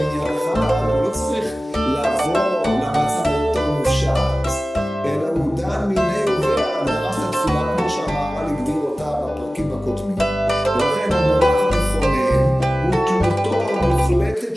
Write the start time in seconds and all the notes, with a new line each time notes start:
Already playing: D2 D3 D4 F#4 A4 C5
0.24 D4 F#4 A4 B4
0.54 A1 A3 A4 C5
0.62 B4 D5
0.69 A4 C5
0.84 D4 F#4 A4
1.13 D2 D3
1.44 D4 F#4 A4
1.74 D2 A3 A4 D5
2.04 D4 F#4 A4 C5 E5
2.19 D5 F#5
2.35 D4 F#4 A4 C5 E5
2.64 A1 A3 D5 F#5
2.94 D4 F#4 A4 D5 F#5
3.25 D2 D3 A4 E5
3.55 D4 F#4 A4 B4 D5
3.85 C2 C3 G4 C5
4.15 C4 E4 G4 B4 D5
4.44 C4 E4 G4 C5 E5
4.75 G2 G3 C5 E5
5.05 C4 E4 G4
5.36 C#2 C3
5.66 C4 E4 G4
5.96 D2 D3 C5 E5
6.27 C4 D4 F#4 B4 D5
6.42 A4 C5
6.56 C4 D4 F#4 B4 D5
6.86 A1 A3 A4 C5
7.16 C4 D4 F#4
7.33 A4 C5
7.47 D2 D3 F#4 B4
7.77 C4 D4 F#4 A4
8.07 G1 G3 D4 G4
8.37 D4 G4 B4
8.67 D4 G4 B4
8.97 D2 D3
9.27 D4 G4 B4
9.57 G1 G3
9.87 D4 G4 B4
10.17 G1 G3 B4 E5
10.47 G4 A4 B4 D5
10.65 A4 C5
10.78 G4 A4 B4 D5
11.09 D2 D3 A4 C5
11.38 G4 A4 B4
11.69 G1 G3 B4 D5
11.99 G4 A4 D5
12.03 C5
12.30 C2 C3
12.59 G3 C4 E4 G4 B4
12.89 C4 E4 F#4 A4
13.20 G2 G3 G4
13.24 B4
13.30 G4 B4
13.37 G4 B4
13.44 G4 B4
13.51 C4 E4 G4 B4
13.60 G4 B4
13.68 G4 B4
13.74 G4 B4
13.80 C2 C3 G4 B4
13.90 G4 B4
13.98 G4 B4
14.11 C4 E4 G4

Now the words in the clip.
עניין אחד, הוא לא צריך לבוא למצב היותר מופשט, אלא הוא דן מיני ובה על הגדרת התפילה כמו שהמהר"ל הגדיר אותה בפרקים הקודמים. ולכן המונח המכונן הוא תלותו המוחלטת